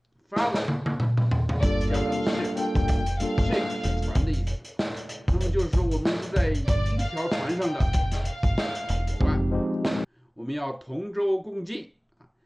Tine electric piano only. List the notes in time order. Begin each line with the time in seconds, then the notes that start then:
1.62 G3 A#3 D4 F4 A4
1.92 G3 A#3 D4 F4 A4
2.56 G3 A#3 D4 F4 A4
3.20 G3 A#3 D4 F4 A4
9.20 F3 G#3 C4 D#4 G4
9.51 F3 G#3 C4 D#4 G4